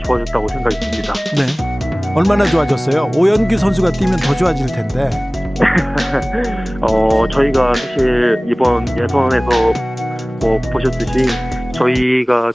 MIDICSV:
0, 0, Header, 1, 5, 480
1, 0, Start_track
1, 0, Key_signature, 5, "major"
1, 0, Tempo, 441176
1, 1728, Time_signature, 4, 2, 24, 8
1, 13086, End_track
2, 0, Start_track
2, 0, Title_t, "Flute"
2, 0, Program_c, 0, 73
2, 48, Note_on_c, 0, 75, 84
2, 258, Note_off_c, 0, 75, 0
2, 289, Note_on_c, 0, 76, 86
2, 499, Note_off_c, 0, 76, 0
2, 528, Note_on_c, 0, 78, 81
2, 738, Note_off_c, 0, 78, 0
2, 770, Note_on_c, 0, 76, 87
2, 1220, Note_off_c, 0, 76, 0
2, 1247, Note_on_c, 0, 75, 84
2, 1457, Note_off_c, 0, 75, 0
2, 1728, Note_on_c, 0, 78, 102
2, 1938, Note_off_c, 0, 78, 0
2, 1963, Note_on_c, 0, 76, 78
2, 2175, Note_off_c, 0, 76, 0
2, 2207, Note_on_c, 0, 78, 82
2, 2418, Note_off_c, 0, 78, 0
2, 2452, Note_on_c, 0, 80, 84
2, 2660, Note_off_c, 0, 80, 0
2, 2685, Note_on_c, 0, 78, 92
2, 3137, Note_off_c, 0, 78, 0
2, 3168, Note_on_c, 0, 78, 88
2, 3378, Note_off_c, 0, 78, 0
2, 3647, Note_on_c, 0, 76, 98
2, 3858, Note_off_c, 0, 76, 0
2, 3892, Note_on_c, 0, 75, 80
2, 4100, Note_off_c, 0, 75, 0
2, 4127, Note_on_c, 0, 76, 88
2, 4338, Note_off_c, 0, 76, 0
2, 4368, Note_on_c, 0, 80, 91
2, 4578, Note_off_c, 0, 80, 0
2, 4615, Note_on_c, 0, 78, 86
2, 5063, Note_off_c, 0, 78, 0
2, 5086, Note_on_c, 0, 76, 85
2, 5297, Note_off_c, 0, 76, 0
2, 5564, Note_on_c, 0, 78, 103
2, 5776, Note_off_c, 0, 78, 0
2, 5808, Note_on_c, 0, 76, 81
2, 6018, Note_off_c, 0, 76, 0
2, 6051, Note_on_c, 0, 78, 78
2, 6260, Note_off_c, 0, 78, 0
2, 6289, Note_on_c, 0, 80, 77
2, 6499, Note_off_c, 0, 80, 0
2, 6528, Note_on_c, 0, 78, 90
2, 6979, Note_off_c, 0, 78, 0
2, 7009, Note_on_c, 0, 78, 89
2, 7219, Note_off_c, 0, 78, 0
2, 7489, Note_on_c, 0, 76, 101
2, 7698, Note_off_c, 0, 76, 0
2, 7729, Note_on_c, 0, 75, 83
2, 7939, Note_off_c, 0, 75, 0
2, 7970, Note_on_c, 0, 76, 83
2, 8179, Note_off_c, 0, 76, 0
2, 8207, Note_on_c, 0, 78, 81
2, 8417, Note_off_c, 0, 78, 0
2, 8451, Note_on_c, 0, 76, 85
2, 8901, Note_off_c, 0, 76, 0
2, 8928, Note_on_c, 0, 75, 83
2, 9138, Note_off_c, 0, 75, 0
2, 9410, Note_on_c, 0, 78, 99
2, 9619, Note_off_c, 0, 78, 0
2, 9644, Note_on_c, 0, 76, 80
2, 9856, Note_off_c, 0, 76, 0
2, 9888, Note_on_c, 0, 78, 82
2, 10098, Note_off_c, 0, 78, 0
2, 10133, Note_on_c, 0, 80, 86
2, 10341, Note_off_c, 0, 80, 0
2, 10366, Note_on_c, 0, 78, 91
2, 10818, Note_off_c, 0, 78, 0
2, 10849, Note_on_c, 0, 78, 88
2, 11058, Note_off_c, 0, 78, 0
2, 11329, Note_on_c, 0, 76, 105
2, 11539, Note_off_c, 0, 76, 0
2, 11573, Note_on_c, 0, 75, 77
2, 11781, Note_off_c, 0, 75, 0
2, 11806, Note_on_c, 0, 76, 87
2, 12017, Note_off_c, 0, 76, 0
2, 12048, Note_on_c, 0, 80, 94
2, 12258, Note_off_c, 0, 80, 0
2, 12291, Note_on_c, 0, 78, 85
2, 12740, Note_off_c, 0, 78, 0
2, 12766, Note_on_c, 0, 76, 87
2, 12977, Note_off_c, 0, 76, 0
2, 13086, End_track
3, 0, Start_track
3, 0, Title_t, "Grand piano"
3, 0, Program_c, 1, 0
3, 1726, Note_on_c, 1, 47, 91
3, 1936, Control_c, 1, 64, 127
3, 1967, Note_on_c, 1, 51, 78
3, 2207, Note_on_c, 1, 54, 80
3, 2445, Note_on_c, 1, 59, 96
3, 2687, Note_on_c, 1, 71, 79
3, 2909, Note_off_c, 1, 47, 0
3, 2926, Note_on_c, 1, 47, 74
3, 3152, Note_off_c, 1, 51, 0
3, 3168, Note_on_c, 1, 51, 81
3, 3387, Note_off_c, 1, 54, 0
3, 3403, Note_on_c, 1, 54, 78
3, 3631, Note_off_c, 1, 47, 0
3, 3645, Note_off_c, 1, 54, 0
3, 3646, Note_off_c, 1, 59, 0
3, 3648, Note_off_c, 1, 51, 0
3, 3648, Note_off_c, 1, 71, 0
3, 3648, Note_on_c, 1, 47, 94
3, 3663, Control_c, 1, 64, 0
3, 3878, Control_c, 1, 64, 127
3, 3890, Note_on_c, 1, 52, 81
3, 4130, Note_on_c, 1, 56, 79
3, 4367, Note_on_c, 1, 59, 98
3, 4610, Note_on_c, 1, 71, 88
3, 4827, Note_off_c, 1, 47, 0
3, 4843, Note_on_c, 1, 47, 66
3, 5067, Note_off_c, 1, 52, 0
3, 5084, Note_on_c, 1, 52, 93
3, 5309, Note_off_c, 1, 56, 0
3, 5326, Note_on_c, 1, 56, 77
3, 5566, Note_off_c, 1, 47, 0
3, 5566, Note_off_c, 1, 52, 0
3, 5567, Note_off_c, 1, 56, 0
3, 5567, Note_off_c, 1, 59, 0
3, 5568, Note_on_c, 1, 49, 88
3, 5569, Note_off_c, 1, 71, 0
3, 5583, Control_c, 1, 64, 0
3, 5782, Control_c, 1, 64, 127
3, 5805, Note_on_c, 1, 54, 80
3, 6044, Note_on_c, 1, 58, 81
3, 6286, Note_on_c, 1, 61, 100
3, 6526, Note_on_c, 1, 73, 80
3, 6750, Note_off_c, 1, 49, 0
3, 6767, Note_on_c, 1, 49, 73
3, 6994, Note_off_c, 1, 54, 0
3, 7010, Note_on_c, 1, 54, 89
3, 7227, Note_off_c, 1, 58, 0
3, 7243, Note_on_c, 1, 58, 81
3, 7486, Note_off_c, 1, 58, 0
3, 7487, Note_off_c, 1, 49, 0
3, 7487, Note_off_c, 1, 61, 0
3, 7487, Note_off_c, 1, 73, 0
3, 7489, Note_off_c, 1, 54, 0
3, 7489, Note_on_c, 1, 51, 90
3, 7500, Control_c, 1, 64, 0
3, 7695, Control_c, 1, 64, 127
3, 7724, Note_on_c, 1, 54, 80
3, 7966, Note_on_c, 1, 58, 71
3, 8209, Note_on_c, 1, 66, 101
3, 8444, Note_on_c, 1, 70, 88
3, 8670, Note_off_c, 1, 51, 0
3, 8686, Note_on_c, 1, 51, 72
3, 8916, Note_off_c, 1, 54, 0
3, 8932, Note_on_c, 1, 54, 85
3, 9149, Note_off_c, 1, 58, 0
3, 9165, Note_on_c, 1, 58, 84
3, 9406, Note_off_c, 1, 70, 0
3, 9407, Note_off_c, 1, 51, 0
3, 9407, Note_off_c, 1, 58, 0
3, 9408, Note_off_c, 1, 66, 0
3, 9409, Note_on_c, 1, 47, 92
3, 9410, Note_off_c, 1, 54, 0
3, 9421, Control_c, 1, 64, 0
3, 9613, Control_c, 1, 64, 127
3, 9650, Note_on_c, 1, 51, 80
3, 9887, Note_on_c, 1, 54, 77
3, 10126, Note_on_c, 1, 59, 94
3, 10366, Note_on_c, 1, 71, 82
3, 10589, Note_off_c, 1, 47, 0
3, 10605, Note_on_c, 1, 47, 70
3, 10833, Note_off_c, 1, 51, 0
3, 10849, Note_on_c, 1, 51, 82
3, 11068, Note_off_c, 1, 54, 0
3, 11084, Note_on_c, 1, 54, 75
3, 11312, Note_off_c, 1, 47, 0
3, 11326, Note_off_c, 1, 54, 0
3, 11327, Note_off_c, 1, 59, 0
3, 11327, Note_off_c, 1, 71, 0
3, 11328, Note_off_c, 1, 51, 0
3, 11328, Note_on_c, 1, 47, 91
3, 11340, Control_c, 1, 64, 0
3, 11512, Control_c, 1, 64, 127
3, 11573, Note_on_c, 1, 52, 82
3, 11812, Note_on_c, 1, 56, 81
3, 12050, Note_on_c, 1, 59, 97
3, 12290, Note_on_c, 1, 71, 89
3, 12508, Note_off_c, 1, 47, 0
3, 12524, Note_on_c, 1, 47, 62
3, 12749, Note_off_c, 1, 52, 0
3, 12765, Note_on_c, 1, 52, 92
3, 12992, Note_off_c, 1, 56, 0
3, 13008, Note_on_c, 1, 56, 75
3, 13086, Note_off_c, 1, 47, 0
3, 13086, Note_off_c, 1, 52, 0
3, 13086, Note_off_c, 1, 56, 0
3, 13086, Note_off_c, 1, 59, 0
3, 13086, Note_off_c, 1, 71, 0
3, 13086, End_track
4, 0, Start_track
4, 0, Title_t, "808-style bass"
4, 0, Program_c, 2, 38
4, 47, Note_on_c, 2, 34, 103
4, 163, Note_off_c, 2, 34, 0
4, 168, Note_on_c, 2, 27, 99
4, 514, Note_off_c, 2, 27, 0
4, 527, Note_on_c, 2, 27, 108
4, 887, Note_on_c, 2, 39, 96
4, 903, Note_off_c, 2, 27, 0
4, 1068, Note_on_c, 2, 27, 101
4, 1084, Note_off_c, 2, 39, 0
4, 1239, Note_off_c, 2, 27, 0
4, 1728, Note_on_c, 2, 35, 108
4, 1958, Note_off_c, 2, 35, 0
4, 1967, Note_on_c, 2, 35, 101
4, 2083, Note_off_c, 2, 35, 0
4, 2088, Note_on_c, 2, 42, 101
4, 2433, Note_off_c, 2, 42, 0
4, 2447, Note_on_c, 2, 35, 105
4, 2908, Note_off_c, 2, 35, 0
4, 2927, Note_on_c, 2, 47, 107
4, 3619, Note_off_c, 2, 47, 0
4, 3648, Note_on_c, 2, 28, 110
4, 3878, Note_off_c, 2, 28, 0
4, 3888, Note_on_c, 2, 32, 104
4, 4001, Note_off_c, 2, 32, 0
4, 4007, Note_on_c, 2, 28, 103
4, 4353, Note_off_c, 2, 28, 0
4, 4368, Note_on_c, 2, 28, 103
4, 4829, Note_off_c, 2, 28, 0
4, 4848, Note_on_c, 2, 28, 102
4, 5078, Note_off_c, 2, 28, 0
4, 5328, Note_on_c, 2, 28, 104
4, 5558, Note_off_c, 2, 28, 0
4, 5568, Note_on_c, 2, 30, 110
4, 5798, Note_off_c, 2, 30, 0
4, 5807, Note_on_c, 2, 30, 105
4, 5922, Note_off_c, 2, 30, 0
4, 5927, Note_on_c, 2, 30, 101
4, 6273, Note_off_c, 2, 30, 0
4, 6287, Note_on_c, 2, 30, 106
4, 6748, Note_off_c, 2, 30, 0
4, 6768, Note_on_c, 2, 30, 103
4, 7459, Note_off_c, 2, 30, 0
4, 7488, Note_on_c, 2, 27, 111
4, 7718, Note_off_c, 2, 27, 0
4, 7728, Note_on_c, 2, 34, 106
4, 7843, Note_off_c, 2, 34, 0
4, 7849, Note_on_c, 2, 27, 103
4, 8194, Note_off_c, 2, 27, 0
4, 8209, Note_on_c, 2, 27, 109
4, 8439, Note_off_c, 2, 27, 0
4, 8688, Note_on_c, 2, 27, 107
4, 8918, Note_off_c, 2, 27, 0
4, 9408, Note_on_c, 2, 35, 116
4, 9638, Note_off_c, 2, 35, 0
4, 9648, Note_on_c, 2, 35, 102
4, 9763, Note_off_c, 2, 35, 0
4, 9768, Note_on_c, 2, 42, 101
4, 10114, Note_off_c, 2, 42, 0
4, 10129, Note_on_c, 2, 35, 109
4, 10589, Note_off_c, 2, 35, 0
4, 10608, Note_on_c, 2, 47, 102
4, 11299, Note_off_c, 2, 47, 0
4, 11328, Note_on_c, 2, 28, 112
4, 11558, Note_off_c, 2, 28, 0
4, 11568, Note_on_c, 2, 32, 105
4, 11683, Note_off_c, 2, 32, 0
4, 11687, Note_on_c, 2, 28, 100
4, 12033, Note_off_c, 2, 28, 0
4, 12047, Note_on_c, 2, 28, 106
4, 12508, Note_off_c, 2, 28, 0
4, 12527, Note_on_c, 2, 28, 106
4, 12758, Note_off_c, 2, 28, 0
4, 13007, Note_on_c, 2, 28, 104
4, 13086, Note_off_c, 2, 28, 0
4, 13086, End_track
5, 0, Start_track
5, 0, Title_t, "Drums"
5, 49, Note_on_c, 9, 42, 72
5, 158, Note_off_c, 9, 42, 0
5, 289, Note_on_c, 9, 42, 80
5, 398, Note_off_c, 9, 42, 0
5, 526, Note_on_c, 9, 42, 82
5, 635, Note_off_c, 9, 42, 0
5, 768, Note_on_c, 9, 38, 58
5, 769, Note_on_c, 9, 42, 70
5, 877, Note_off_c, 9, 38, 0
5, 878, Note_off_c, 9, 42, 0
5, 888, Note_on_c, 9, 38, 59
5, 997, Note_off_c, 9, 38, 0
5, 1008, Note_on_c, 9, 38, 71
5, 1010, Note_on_c, 9, 42, 80
5, 1117, Note_off_c, 9, 38, 0
5, 1119, Note_off_c, 9, 42, 0
5, 1128, Note_on_c, 9, 38, 66
5, 1237, Note_off_c, 9, 38, 0
5, 1248, Note_on_c, 9, 38, 86
5, 1251, Note_on_c, 9, 42, 86
5, 1357, Note_off_c, 9, 38, 0
5, 1360, Note_off_c, 9, 42, 0
5, 1368, Note_on_c, 9, 38, 79
5, 1477, Note_off_c, 9, 38, 0
5, 1486, Note_on_c, 9, 46, 80
5, 1487, Note_on_c, 9, 38, 104
5, 1595, Note_off_c, 9, 46, 0
5, 1596, Note_off_c, 9, 38, 0
5, 1608, Note_on_c, 9, 38, 90
5, 1717, Note_off_c, 9, 38, 0
5, 1727, Note_on_c, 9, 42, 81
5, 1836, Note_off_c, 9, 42, 0
5, 1968, Note_on_c, 9, 42, 71
5, 2077, Note_off_c, 9, 42, 0
5, 2209, Note_on_c, 9, 42, 77
5, 2318, Note_off_c, 9, 42, 0
5, 2446, Note_on_c, 9, 42, 82
5, 2555, Note_off_c, 9, 42, 0
5, 2680, Note_on_c, 9, 39, 97
5, 2687, Note_on_c, 9, 38, 115
5, 2688, Note_on_c, 9, 42, 71
5, 2789, Note_off_c, 9, 39, 0
5, 2796, Note_off_c, 9, 38, 0
5, 2797, Note_off_c, 9, 42, 0
5, 2930, Note_on_c, 9, 42, 78
5, 3039, Note_off_c, 9, 42, 0
5, 3171, Note_on_c, 9, 42, 84
5, 3280, Note_off_c, 9, 42, 0
5, 3406, Note_on_c, 9, 42, 75
5, 3515, Note_off_c, 9, 42, 0
5, 3646, Note_on_c, 9, 42, 83
5, 3755, Note_off_c, 9, 42, 0
5, 3888, Note_on_c, 9, 42, 73
5, 3997, Note_off_c, 9, 42, 0
5, 4127, Note_on_c, 9, 42, 50
5, 4207, Note_off_c, 9, 42, 0
5, 4207, Note_on_c, 9, 42, 68
5, 4287, Note_off_c, 9, 42, 0
5, 4287, Note_on_c, 9, 42, 80
5, 4368, Note_off_c, 9, 42, 0
5, 4368, Note_on_c, 9, 42, 51
5, 4427, Note_off_c, 9, 42, 0
5, 4427, Note_on_c, 9, 42, 61
5, 4488, Note_off_c, 9, 42, 0
5, 4488, Note_on_c, 9, 42, 68
5, 4547, Note_off_c, 9, 42, 0
5, 4547, Note_on_c, 9, 42, 78
5, 4600, Note_on_c, 9, 39, 98
5, 4608, Note_on_c, 9, 38, 120
5, 4656, Note_off_c, 9, 42, 0
5, 4709, Note_off_c, 9, 39, 0
5, 4716, Note_off_c, 9, 38, 0
5, 4850, Note_on_c, 9, 42, 82
5, 4959, Note_off_c, 9, 42, 0
5, 5091, Note_on_c, 9, 42, 82
5, 5200, Note_off_c, 9, 42, 0
5, 5327, Note_on_c, 9, 42, 76
5, 5435, Note_off_c, 9, 42, 0
5, 5567, Note_on_c, 9, 42, 84
5, 5676, Note_off_c, 9, 42, 0
5, 5809, Note_on_c, 9, 42, 73
5, 5918, Note_off_c, 9, 42, 0
5, 6050, Note_on_c, 9, 42, 80
5, 6158, Note_off_c, 9, 42, 0
5, 6286, Note_on_c, 9, 42, 84
5, 6395, Note_off_c, 9, 42, 0
5, 6520, Note_on_c, 9, 39, 95
5, 6527, Note_on_c, 9, 38, 118
5, 6528, Note_on_c, 9, 42, 70
5, 6629, Note_off_c, 9, 39, 0
5, 6636, Note_off_c, 9, 38, 0
5, 6637, Note_off_c, 9, 42, 0
5, 6770, Note_on_c, 9, 42, 80
5, 6879, Note_off_c, 9, 42, 0
5, 7011, Note_on_c, 9, 42, 83
5, 7120, Note_off_c, 9, 42, 0
5, 7247, Note_on_c, 9, 42, 76
5, 7356, Note_off_c, 9, 42, 0
5, 7488, Note_on_c, 9, 42, 83
5, 7597, Note_off_c, 9, 42, 0
5, 7730, Note_on_c, 9, 42, 73
5, 7838, Note_off_c, 9, 42, 0
5, 7970, Note_on_c, 9, 42, 79
5, 8079, Note_off_c, 9, 42, 0
5, 8207, Note_on_c, 9, 42, 84
5, 8316, Note_off_c, 9, 42, 0
5, 8440, Note_on_c, 9, 39, 94
5, 8448, Note_on_c, 9, 38, 122
5, 8449, Note_on_c, 9, 42, 71
5, 8549, Note_off_c, 9, 39, 0
5, 8556, Note_off_c, 9, 38, 0
5, 8557, Note_off_c, 9, 42, 0
5, 8691, Note_on_c, 9, 42, 79
5, 8799, Note_off_c, 9, 42, 0
5, 9408, Note_on_c, 9, 42, 84
5, 9517, Note_off_c, 9, 42, 0
5, 9650, Note_on_c, 9, 42, 73
5, 9759, Note_off_c, 9, 42, 0
5, 9890, Note_on_c, 9, 42, 78
5, 9998, Note_off_c, 9, 42, 0
5, 10126, Note_on_c, 9, 42, 81
5, 10235, Note_off_c, 9, 42, 0
5, 10360, Note_on_c, 9, 39, 94
5, 10367, Note_on_c, 9, 38, 122
5, 10368, Note_on_c, 9, 42, 70
5, 10469, Note_off_c, 9, 39, 0
5, 10476, Note_off_c, 9, 38, 0
5, 10477, Note_off_c, 9, 42, 0
5, 10610, Note_on_c, 9, 42, 81
5, 10719, Note_off_c, 9, 42, 0
5, 10851, Note_on_c, 9, 42, 83
5, 10959, Note_off_c, 9, 42, 0
5, 11086, Note_on_c, 9, 42, 78
5, 11195, Note_off_c, 9, 42, 0
5, 11327, Note_on_c, 9, 42, 84
5, 11436, Note_off_c, 9, 42, 0
5, 11569, Note_on_c, 9, 42, 75
5, 11677, Note_off_c, 9, 42, 0
5, 11808, Note_on_c, 9, 42, 49
5, 11888, Note_off_c, 9, 42, 0
5, 11888, Note_on_c, 9, 42, 66
5, 11968, Note_off_c, 9, 42, 0
5, 11968, Note_on_c, 9, 42, 80
5, 12048, Note_off_c, 9, 42, 0
5, 12048, Note_on_c, 9, 42, 51
5, 12108, Note_off_c, 9, 42, 0
5, 12108, Note_on_c, 9, 42, 62
5, 12168, Note_off_c, 9, 42, 0
5, 12168, Note_on_c, 9, 42, 71
5, 12228, Note_off_c, 9, 42, 0
5, 12228, Note_on_c, 9, 42, 78
5, 12280, Note_on_c, 9, 39, 98
5, 12288, Note_on_c, 9, 38, 119
5, 12289, Note_off_c, 9, 42, 0
5, 12289, Note_on_c, 9, 42, 73
5, 12389, Note_off_c, 9, 39, 0
5, 12396, Note_off_c, 9, 38, 0
5, 12397, Note_off_c, 9, 42, 0
5, 12531, Note_on_c, 9, 42, 83
5, 12639, Note_off_c, 9, 42, 0
5, 12772, Note_on_c, 9, 42, 88
5, 12881, Note_off_c, 9, 42, 0
5, 13007, Note_on_c, 9, 42, 79
5, 13086, Note_off_c, 9, 42, 0
5, 13086, End_track
0, 0, End_of_file